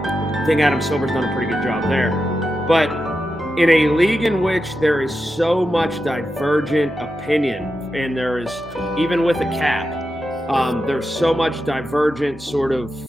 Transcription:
X:1
M:3/4
L:1/16
Q:1/4=98
K:G
V:1 name="Grand piano"
[gg']2 [aa']2 [bb']3 [aa'] [gg']2 [ff']2 | [Aa]2 [Bb]2 [ff']3 [ee'] [dd']2 [cc']2 | [Bb]4 [Aa]4 z4 | B2 c2 d2 e2 f2 e2- |
e6 d2 B4 | g e f2 e2 c2 B2 ^c2 | d8- d2 z2 |]
V:2 name="Grand piano"
[G,,,G,,] A, C E G, A, C E G, A, C E | [F,,,F,,] A, D F F, A, D F E,, G, C G | D,, A, D F A,, A, D F A,, A, D F | [G,,,G,DG]12 |
[B,,,G,DG]8 [B,,,G,DG]4 | [E,,G,CG]8 [E,,G,A,A]4 | [D,,G,B,G]8 [D,,A,DF]4 |]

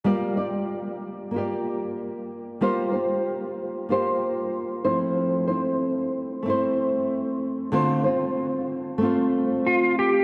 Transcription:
X:1
M:4/4
L:1/8
Q:"Swing 16ths" 1/4=94
K:Gdor
V:1 name="Electric slide guitar"
z8 | z8 | z8 | z6 F G |]
V:2 name="Nylon-string guitar"
[G,B,FGd] [FGd]3 [B,FGd]4 | [G,B,FGc] [FGc]3 [B,FGc]3 [F,A,CEc]- | [F,A,CEc] [CEc]3 [A,CEc]4 | [D,A,CFc] [CFc]3 [A,CFc]4 |]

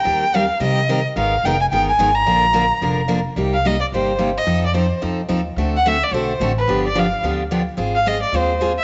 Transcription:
X:1
M:4/4
L:1/8
Q:"Swing" 1/4=217
K:Bbmix
V:1 name="Violin"
g2 f2 e3 z | f2 g a g a2 b- | b4- b z3 | [K:Cm] z f e d c2 z e- |
e d c2 z4 | z ^f =e d c2 z =B- | =B d f2 z4 | z f e d c2 z =e |]
V:2 name="Steel-string acoustic guitar"
[E,G,CGB] z [E,G,CGB] z [E,G,CGB] z [E,G,CGB] z | [E,A,_CEB] z [E,A,CEB] z [E,A,CEB] z [E,A,CEB] z | [D,F,B,DB] z [D,F,B,DB] z [D,F,B,DB] z [D,F,B,DB] z | [K:Cm] [C,G,B,EG] z [C,G,B,EG] z [C,G,B,EG] z [C,G,B,EG] z |
[F,CE=A] z [F,CEA] z [F,CEA] z [F,CEA] z | [D,=A,C^F=A] z [D,A,CFA] z [D,A,CFA] z [D,A,CFA] z | [D,F,=B,DG] z [D,F,B,DG] z [D,F,B,DG] z [D,F,B,DG] z | [A,CFA] z [A,CFA] z [A,CFA] z [A,CFA] z |]
V:3 name="Upright bass" clef=bass
E,,4 C,4 | A,,,2 F,,,2 G,,,2 A,,,2 | B,,,4 F,,,4 | [K:Cm] C,,4 G,,,4 |
F,,4 F,,2 E,,2 | D,,4 =B,,,2 =A,,,2 | G,,,4 D,,4 | A,,,4 E,,4 |]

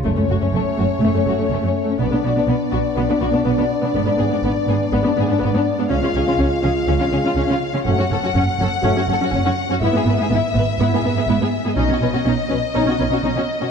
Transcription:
X:1
M:4/4
L:1/16
Q:1/4=123
K:F#m
V:1 name="Violin section"
c16 | d16- | d16 | ^e16 |
f16 | e16 | ^d16 |]
V:2 name="Violin section"
A, C F C A, z F z A, C F C A, C z C | B, D F D B, z F z B, D F D B, D z D | B, D G D B, z G z B, D G D B, D z D | C ^E G E C z G z C E G E C E z E |
C F A F C z A z C F A F C F z F | E G B G E z B z E G B G E G z G | ^D F B F D z B z D F B F D F z F |]
V:3 name="French horn section"
[A,C]16 | [B,D]16- | [B,D]16 | [G,^E]16 |
[A,F]2 z6 [A,F]2 z6 | [B,E]2 z6 [B,E]2 z6 | [C^D]2 z6 [CD]2 z6 |]
V:4 name="Viola section"
A, A, A, A, A, z A, z A, A, A, A, A, A, z A, | B, B, B, B, B, z B, z B, B, B, B, B, B, z B, | B, B, B, B, B, z B, z B, B, B, B, B, B, z B, | C C C C C z C z C C C C C C z C |
C C C C C z C z C C C C C C z C | B, B, B, B, B, z B, z B, B, B, B, B, B, z B, | C C C C C z C z C C C C C C z C |]
V:5 name="Cello section" clef=bass
F,, F,, F,, F,, F,, z F,, z F,, F,, F,, F,, F,, F,, z F,, | B,, B,, B,, B,, B,, z B,, z B,, B,, B,, B,, B,, B,, z B,, | G,, G,, G,, G,, G,, z G,, z G,, G,, G,, G,, G,, G,, z G,, | C, C, C, C, C, z C, z C, C, C, C, C, C, z C, |
F,, F,, F,, F,, F,, z F,, z F,, F,, F,, F,, F,, F,, z F,, | G,, G,, G,, G,, G,, z G,, z G,, G,, G,, G,, G,, G,, z G,, | B,, B,, B,, B,, B,, z B,, z B,, B,, B,, B,, B,, B,, z B,, |]
V:6 name="Double bass section" clef=bass
F,,, z F,,, z F,,, z F,,, z F,,, z F,,, z F,,, z3 | B,,, z B,,, z B,,, z B,,, z B,,, z B,,, z B,,, z3 | G,,, z G,,, z G,,, z G,,, z G,,, z G,,, z G,,, z3 | C,, z C,, z C,, z C,, z C,, z C,, z C,, z3 |
F,,, z F,,, z F,,, z F,,, z F,,, z F,,, z F,,, z3 | G,,, z G,,, z G,,, z G,,, z G,,, z G,,, z G,,, z3 | B,,, z B,,, z B,,, z B,,, z B,,, z B,,, z B,,, z3 |]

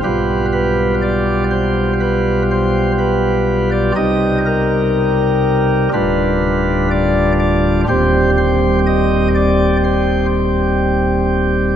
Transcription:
X:1
M:4/4
L:1/16
Q:1/4=61
K:Cm
V:1 name="Pipe organ"
=B2 B2 d2 c2 B2 c2 B3 d | e2 B6 =B4 d2 d2 | c2 c2 e2 d2 c2 z6 |]
V:2 name="Pipe organ" clef=bass
[=B,,,=B,,G,FG]16 | [C,,C,G,EG]8 [D,,,D,,G,DF]8 | [E,,,E,,G,CG]16 |]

